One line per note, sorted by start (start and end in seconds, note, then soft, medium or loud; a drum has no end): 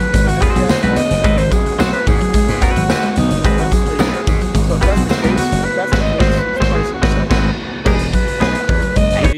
0.00 0.12 F#3 medium
0.00 7.82 F#3 medium
0.00 7.82 B3 medium
0.00 7.82 C4 medium
0.00 7.83 F#4 medium
0.00 0.29 B4 loud
0.00 closed hi-hat soft
0.00 tambourine soft
0.14 0.38 G#1 medium
0.14 0.25 G#3 medium
0.14 kick loud
0.14 closed hi-hat medium
0.14 tambourine medium
0.28 0.43 F#4 loud
0.28 closed hi-hat medium
0.41 0.61 G#3 medium
0.41 0.62 C4 medium
0.41 0.62 F#4 medium
0.41 0.70 G#4 medium
0.41 0.62 C5 medium
0.41 muted clean electric guitar stroke soft
0.41 kick medium
0.41 closed hi-hat medium
0.41 tambourine soft
0.41 low conga medium
0.56 0.68 B1 medium
0.56 0.67 F#3 medium
0.56 closed hi-hat medium
0.69 0.83 G#3 medium
0.69 0.82 C4 medium
0.69 0.82 F#4 medium
0.69 0.82 C5 medium
0.69 muted clean electric guitar stroke soft
0.69 muted slap bass stroke medium
0.69 snare loud
0.69 tambourine medium
0.69 high conga medium
0.83 0.95 B1 medium
0.83 0.95 G#3 medium
0.83 1.01 G#3 medium
0.83 1.01 C4 medium
0.83 1.01 F#4 medium
0.83 1.00 B4 medium
0.83 0.98 B4 loud
0.83 closed hi-hat medium
0.96 1.09 B3 medium
0.96 1.39 D#5 loud
0.96 closed hi-hat medium
0.96 tambourine medium
0.96 high conga medium
1.11 1.23 F#1 loud
1.11 closed hi-hat medium
1.11 tambourine soft
1.24 1.49 G#1 loud
1.24 1.42 G#3 medium
1.24 1.36 G#3 loud
1.24 1.42 C4 medium
1.24 1.42 F#4 medium
1.24 1.43 B4 loud
1.24 kick loud
1.24 closed hi-hat medium
1.24 tambourine medium
1.24 muted conga medium
1.38 1.53 C5 loud
1.38 closed hi-hat medium
1.38 tambourine soft
1.52 1.63 F#3 medium
1.52 1.79 G#4 medium
1.52 kick medium
1.52 closed hi-hat medium
1.52 tambourine medium
1.52 muted conga soft
1.66 muted slap bass stroke soft
1.66 muted clean electric guitar stroke soft
1.66 closed hi-hat soft
1.79 1.92 B1 medium
1.79 1.97 G#3 medium
1.79 1.97 C4 loud
1.79 1.92 F#4 medium
1.79 1.97 F#4 medium
1.79 1.98 C5 medium
1.79 muted clean electric guitar stroke soft
1.79 snare loud
1.79 tambourine loud
1.79 high conga medium
1.93 2.09 B4 loud
1.93 closed hi-hat soft
2.07 2.19 G#2 medium
2.07 2.19 D#3 medium
2.07 2.64 G#4 loud
2.07 kick loud
2.07 open hi-hat medium
2.07 tambourine medium
2.07 muted conga medium
2.07 low conga medium
2.21 2.33 F#3 medium
2.21 closed hi-hat soft
2.34 2.46 G#3 medium
2.34 muted slap bass stroke medium
2.34 kick medium
2.34 closed hi-hat medium
2.34 tambourine medium
2.48 2.61 G#2 loud
2.48 snare soft
2.48 closed hi-hat medium
2.62 2.82 G#3 medium
2.62 2.82 C4 medium
2.62 3.17 F#4 medium
2.62 2.82 F#4 medium
2.62 2.83 B4 loud
2.62 muted clean electric guitar stroke soft
2.62 kick medium
2.62 closed hi-hat medium
2.62 tambourine medium
2.62 low conga loud
2.76 2.88 G#1 loud
2.76 2.88 F#3 medium
2.76 closed hi-hat medium
2.89 3.07 G#3 loud
2.89 3.07 C4 loud
2.89 3.08 F#4 loud
2.89 3.08 B4 medium
2.89 muted clean electric guitar stroke soft
2.89 snare loud
2.89 tambourine medium
2.89 high conga medium
3.02 3.15 G#3 medium
3.02 closed hi-hat medium
3.16 3.29 B1 loud
3.16 3.29 B3 medium
3.16 3.47 D#4 medium
3.16 closed hi-hat medium
3.16 tambourine medium
3.16 high conga medium
3.31 3.43 F#1 loud
3.31 closed hi-hat medium
3.31 tambourine soft
3.44 3.69 G#1 loud
3.44 3.62 G#3 medium
3.44 3.56 G#3 medium
3.44 3.62 C4 medium
3.44 3.63 F#4 medium
3.44 3.62 G#4 medium
3.44 3.63 B4 loud
3.44 kick loud
3.44 closed hi-hat medium
3.44 tambourine medium
3.44 muted conga medium
3.58 3.74 F#4 medium
3.58 closed hi-hat medium
3.72 3.84 F#3 medium
3.72 4.55 G#4 medium
3.72 kick medium
3.72 closed hi-hat medium
3.72 tambourine medium
3.72 muted conga soft
3.86 muted slap bass stroke medium
3.86 muted clean electric guitar stroke soft
3.86 closed hi-hat soft
3.99 4.12 B1 medium
3.99 4.19 G#3 medium
3.99 4.20 C4 medium
3.99 4.20 F#4 medium
3.99 4.20 B4 medium
3.99 snare loud
3.99 tambourine loud
3.99 high conga medium
4.14 closed hi-hat medium
4.27 4.40 G#2 loud
4.27 4.39 D#3 medium
4.27 kick loud
4.27 open hi-hat medium
4.27 tambourine medium
4.27 muted conga medium
4.27 low conga medium
4.41 4.53 F#3 medium
4.41 closed hi-hat soft
4.41 tambourine soft
4.55 4.79 G#1 loud
4.55 4.66 G#3 medium
4.55 kick loud
4.55 closed hi-hat medium
4.55 tambourine medium
4.69 closed hi-hat medium
4.81 5.02 G#3 medium
4.81 5.02 C4 medium
4.81 5.03 F#4 loud
4.81 5.03 C5 loud
4.81 muted clean electric guitar stroke soft
4.81 kick medium
4.81 closed hi-hat medium
4.81 tambourine medium
4.81 low conga loud
4.96 5.09 B1 medium
4.96 5.08 F#3 medium
4.96 closed hi-hat medium
5.09 5.23 G#3 medium
5.09 5.22 C4 medium
5.09 5.22 F#4 medium
5.09 5.22 C5 medium
5.09 muted clean electric guitar stroke soft
5.09 muted slap bass stroke soft
5.09 snare loud
5.09 tambourine medium
5.09 high conga medium
5.22 5.36 B1 medium
5.22 5.35 G#3 medium
5.22 5.44 G#3 medium
5.22 5.44 C4 medium
5.22 5.43 F#4 medium
5.22 5.43 B4 medium
5.22 closed hi-hat medium
5.37 5.49 B3 medium
5.37 5.66 F#4 loud
5.37 closed hi-hat medium
5.37 tambourine medium
5.37 high conga medium
5.51 5.66 F#1 medium
5.51 closed hi-hat medium
5.51 tambourine soft
5.64 5.82 B4 loud
5.82 6.02 B4 loud
5.92 6.12 G#1 loud
5.92 6.11 G#3 loud
5.92 6.12 C4 medium
5.92 6.12 F#4 loud
5.92 6.12 B4 loud
5.92 kick loud
5.92 snare medium
5.92 crash medium
6.01 6.21 D#5 loud
6.19 6.39 G#1 loud
6.19 6.39 G#3 loud
6.19 6.39 C4 loud
6.19 6.39 F#4 loud
6.19 6.39 C5 medium
6.19 6.40 C5 loud
6.19 kick loud
6.19 snare loud
6.38 6.58 B4 loud
6.56 6.73 C5 loud
6.60 6.81 G#1 medium
6.60 6.80 G#3 loud
6.60 6.80 C4 loud
6.60 6.81 F#4 loud
6.60 6.81 C5 loud
6.60 kick loud
6.60 snare medium
6.74 6.92 G#4 loud
6.94 7.20 F#4 medium
7.02 7.22 G#1 loud
7.02 7.21 G#3 loud
7.02 7.22 C4 loud
7.02 7.22 F#4 loud
7.02 7.22 B4 loud
7.02 kick loud
7.02 snare loud
7.30 7.50 G#1 loud
7.30 7.49 G#3 loud
7.30 7.50 C4 loud
7.30 7.50 F#4 loud
7.30 7.50 B4 loud
7.30 kick loud
7.30 snare loud
7.30 crash medium
7.85 8.10 E1 medium
7.85 7.98 G#3 medium
7.85 8.06 B3 medium
7.85 8.06 D#4 medium
7.85 7.98 G#4 medium
7.85 8.07 G#4 medium
7.85 8.07 B4 medium
7.85 kick loud
7.85 crash medium
7.85 muted conga medium
7.99 closed hi-hat medium
8.13 8.26 F#3 medium
8.13 8.98 B4 loud
8.13 kick medium
8.13 closed hi-hat medium
8.28 muted clean electric guitar stroke soft
8.28 muted slap bass stroke soft
8.28 closed hi-hat soft
8.40 8.54 B1 medium
8.40 8.59 B3 medium
8.40 8.59 D#4 medium
8.40 8.59 G#4 loud
8.40 8.60 B4 medium
8.40 muted clean electric guitar stroke soft
8.40 snare loud
8.40 high conga medium
8.55 closed hi-hat medium
8.69 8.81 E2 medium
8.69 8.81 E3 medium
8.69 kick loud
8.69 open hi-hat medium
8.69 muted conga medium
8.82 8.94 F#3 medium
8.82 closed hi-hat soft
8.96 9.21 F#1 loud
8.96 9.09 G#3 medium
8.96 9.25 D#5 loud
8.96 kick medium
8.96 closed hi-hat medium
9.10 snare soft
9.10 closed hi-hat medium
9.23 9.33 B3 medium
9.23 9.33 D#4 medium
9.23 9.33 G#4 medium
9.23 9.33 C#5 loud
9.23 muted clean electric guitar stroke soft
9.23 kick loud
9.23 closed hi-hat medium
9.23 low conga medium